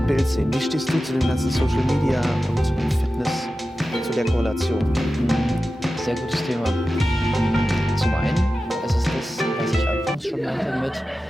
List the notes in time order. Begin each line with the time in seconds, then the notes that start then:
Already playing: C4 E4 F4 A4
0.04 A1, tabla na
0.18 kick, closed hi-hat, tabla na
0.38 D2
0.52 C4 E4 F4 G4, closed hi-hat, tabla na
0.72 tabla na
0.86 snare, closed hi-hat, tabla na
1.20 D2 C4 E4 F4 G5, closed hi-hat, tabla na, tabla ge
1.40 tabla na
1.54 G1 A#3 F4, kick, closed hi-hat, tabla na
1.59 A5
1.76 snare
1.89 A#4, closed hi-hat, tabla na
2.08 G1, snare, tabla na
2.22 snare, closed hi-hat, tabla na
2.43 closed hi-hat
2.57 G4, kick, closed hi-hat, tabla na
2.76 D2, snare, tabla na
2.91 kick, closed hi-hat, tabla na
3.25 G5, snare, closed hi-hat, tabla na
3.45 tabla na
3.59 closed hi-hat, tabla na
3.78 snare, closed hi-hat
3.93 A#3 F4 A4 A#4, tabla na
4.12 closed hi-hat, tabla na
4.25 C4 E4, kick, closed hi-hat, tabla na
4.31 F4
4.60 G4, closed hi-hat, tabla na, tabla ge
4.80 D2, kick, tabla na
4.95 snare, closed hi-hat, tabla na
5.14 closed hi-hat
5.29 G5, snare, closed hi-hat, tabla na
5.49 A1, closed hi-hat, tabla na
5.63 closed hi-hat, tabla na
5.82 snare, closed hi-hat
5.97 A4, closed hi-hat, tabla na
6.17 closed hi-hat, tabla na
6.32 snare, closed hi-hat, tabla na
6.51 closed hi-hat
6.65 C4 E4 F4 G4, closed hi-hat, tabla na, tabla ge
6.84 snare, tabla na, tabla ge
6.98 G1 A#3 F4 A#4, kick, closed hi-hat, crash, tabla na
7.04 A5
7.22 snare
7.33 G4, closed hi-hat, tabla na
7.53 G1 A#4, snare, tabla na
7.68 snare, closed hi-hat, tabla na
7.89 closed hi-hat
8.01 C5 G5, kick, closed hi-hat, tabla na
8.22 D2, snare, tabla na
8.36 kick, closed hi-hat, tabla na
8.70 A#4, closed hi-hat, tabla na
8.89 kick, tabla na
9.04 snare, closed hi-hat, tabla na
9.38 A#3 F4 G4 A4 D5, snare, closed hi-hat, tabla na
9.58 snare, tabla na
9.70 E4 F4, kick, closed hi-hat, tabla na
9.74 C5 E5
10.07 D5 G5, closed hi-hat, tabla na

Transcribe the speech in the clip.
Bild sehen. Wie stehst du zu dem ganzen Social Media und, und Fitness, zu der Korrelation? Sehr gutes Thema. Ähm, Zum einen ist es das, was ich anfangs schon meinte mit,